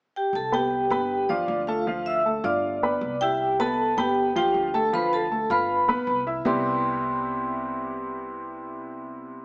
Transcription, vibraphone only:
0.16 0.34 G4 medium
0.16 0.33 G5 medium
0.35 0.44 A4 medium
0.35 0.44 A5 medium
0.54 0.89 G4 medium
0.54 0.91 G5 medium
0.92 1.28 G4 medium
0.92 1.27 G5 medium
1.29 1.65 D5 medium
1.29 1.65 D6 medium
1.67 2.04 F4 medium
1.67 2.07 F5 medium
2.06 2.42 E5 medium
2.06 2.42 E6 medium
2.45 3.23 D5 medium
2.45 3.18 D6 medium
3.21 3.57 G4 medium
3.21 3.56 G5 medium
3.60 3.96 A4 medium
3.60 3.99 A5 loud
3.98 4.34 G4 medium
3.98 4.33 G5 medium
4.36 4.72 G4 medium
4.36 4.75 G5 medium
4.74 4.92 A4 medium
4.74 4.92 A5 medium
4.94 5.03 B4 medium
4.94 5.02 B5 loud
5.13 5.49 A4 medium
5.13 5.48 A5 loud
5.51 6.24 B4 medium
5.51 6.23 B5 medium
6.47 9.45 C6 medium

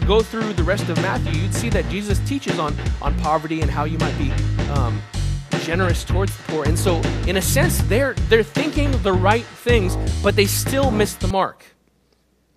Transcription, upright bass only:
0.02 0.18 A#1 loud
0.58 1.15 A#1 loud
1.16 1.33 F1 medium
1.33 1.55 G#1 loud
1.54 1.69 C#2 medium
1.72 1.89 A#1 loud
2.10 2.27 G#1 medium
2.68 2.84 A#1 medium
3.06 3.22 A#1 loud
3.62 4.19 A#1 loud
4.20 4.37 F1 medium
4.37 4.59 G#1 medium
4.57 4.73 C#2 medium
4.76 4.93 G#1 loud
5.14 5.31 F#1 medium
5.72 5.88 G#1 medium
6.10 6.25 G#1 loud
6.66 7.23 G#1 loud
7.24 7.43 D#2 medium
7.42 7.63 F#1 medium
7.61 7.77 C2 medium
7.79 7.97 G#1 loud
8.17 8.35 F#1 medium
8.75 8.91 G#1 medium
9.13 9.29 G#1 loud
9.69 10.06 G#1 loud
10.07 10.24 D#2 medium
10.27 10.80 G#1 medium
10.83 11.00 A#1 loud
11.21 11.31 G#1 medium

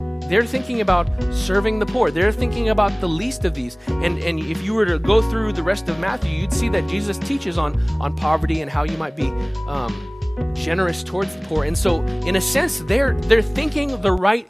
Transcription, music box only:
0.00 0.20 G#5 medium
0.22 0.52 F#5 medium
0.55 0.86 D#5 medium
0.88 1.20 B4 medium
1.21 1.54 F#4 medium
1.55 1.87 B5 medium
1.88 2.19 G#4 medium
2.21 2.54 G#4 medium
2.55 2.87 G#5 medium
2.88 3.19 F#5 medium
3.22 3.52 D#5 medium
3.55 3.87 B4 medium
3.89 4.20 F#4 medium
4.22 4.54 C#6 medium
4.55 4.85 A#4 medium
4.88 5.20 A#4 medium
5.21 5.54 A#5 medium
5.55 5.86 F#5 medium
5.88 6.19 D#5 medium
6.22 6.54 C#5 loud
6.55 6.87 F#4 medium
6.89 7.20 C#6 medium
7.22 7.52 A#4 loud
7.55 7.87 A#4 medium
7.88 8.20 A#5 medium
8.22 8.52 F#5 medium
8.55 8.86 D#5 medium
8.88 9.20 C#5 medium
9.22 9.54 F#4 medium
9.55 9.87 B5 medium
9.89 10.19 G#4 medium
10.22 10.54 G#4 medium
10.55 10.87 G#5 medium
10.89 11.19 F#5 medium
11.22 11.53 D#5 medium
11.55 11.87 B4 loud
11.88 12.20 F#4 medium
12.22 12.54 B5 medium
12.55 12.86 G#4 medium
12.89 13.21 G#4 medium
13.22 13.54 G#5 medium
13.55 13.86 F#5 medium
13.89 14.18 D#5 medium

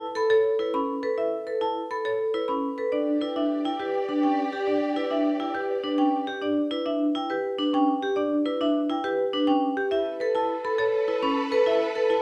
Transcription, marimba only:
0.16 0.35 B5 medium
0.30 0.49 A4 loud
0.60 0.79 B4 medium
0.74 0.93 B5 loud
1.03 1.22 A4 medium
1.18 1.37 E5 medium
1.47 1.66 B4 medium
1.61 1.80 A5 loud
1.91 2.10 B5 medium
2.05 2.24 A4 loud
2.34 2.53 B4 medium
2.48 2.68 B5 loud
2.78 2.97 A4 medium
2.92 3.11 D5 medium
3.21 3.40 B4 medium
3.36 3.55 E5 medium
3.65 3.84 G5 medium
3.79 3.99 G4 loud
4.09 4.28 B4 medium
4.23 4.42 G5 loud
4.53 4.72 G4 medium
4.67 4.86 D5 medium
4.96 5.15 B4 medium
5.11 5.30 E5 medium
5.40 5.59 G5 medium
5.54 5.74 G4 loud
5.84 6.03 B4 medium
5.98 6.17 G5 loud
6.29 6.47 G4 medium
6.42 6.61 D5 medium
6.71 6.90 B4 medium
6.86 7.05 E5 medium
7.16 7.34 G5 medium
7.30 7.49 G4 loud
7.59 7.78 B4 medium
7.74 7.92 G5 loud
8.03 8.22 G4 medium
8.16 8.36 D5 loud
8.45 8.65 B4 medium
8.61 8.80 E5 medium
8.90 9.09 G5 medium
9.04 9.23 G4 loud
9.34 9.52 B4 medium
9.47 9.67 G5 loud
9.77 9.96 G4 medium
9.91 10.10 E5 loud
10.20 10.39 B4 medium
10.35 10.54 A5 loud
10.64 10.83 B5 medium
10.78 10.98 A4 loud
11.08 11.27 B4 medium
11.23 11.42 B5 loud
11.52 11.71 A4 loud
11.67 11.86 E5 loud
11.96 12.15 B4 medium
12.11 12.22 A5 loud

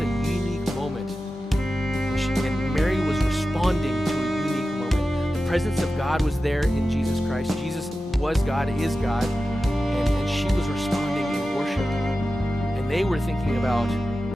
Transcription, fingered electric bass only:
0.00 1.48 G1 medium
1.52 2.11 G1 loud
2.15 2.74 G1 loud
2.78 3.18 G1 loud
3.21 4.87 G1 loud
4.91 5.51 F1 loud
5.56 6.16 F1 medium
6.20 6.60 C2 medium
6.62 8.31 F1 medium
8.35 8.96 G1 medium
9.00 9.60 G1 medium
9.64 10.04 A#1 medium
10.07 11.73 G1 medium
11.77 12.36 G1 loud
12.40 12.99 G1 medium
13.03 13.42 A#1 loud
13.44 14.34 G1 loud

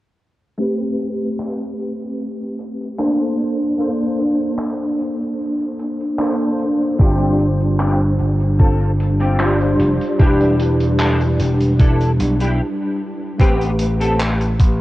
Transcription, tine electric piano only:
0.58 2.94 A3 medium
0.58 2.95 C4 medium
0.58 2.95 G4 medium
0.58 2.96 B4 medium
2.98 3.74 A#3 medium
2.98 3.75 D4 medium
2.98 3.75 A4 medium
2.98 3.75 C5 loud
3.78 6.14 A#3 medium
3.78 6.15 D4 medium
3.78 6.15 A4 medium
3.78 6.16 C5 medium
6.19 6.95 A#3 medium
6.19 6.95 D4 medium
6.19 6.95 A4 medium
6.19 6.95 C5 loud
6.98 9.34 G3 medium
6.98 9.35 D4 medium
6.98 9.35 F4 medium
6.98 9.36 C5 medium
9.39 10.15 G3 loud
9.39 10.15 D4 medium
9.39 10.15 F4 medium
9.39 10.15 C5 loud
10.18 12.54 G3 medium
10.18 12.55 D4 medium
10.18 12.55 E4 medium
10.18 12.56 B4 loud
13.38 14.80 A3 medium
13.38 14.80 G4 medium
13.38 14.80 B4 medium

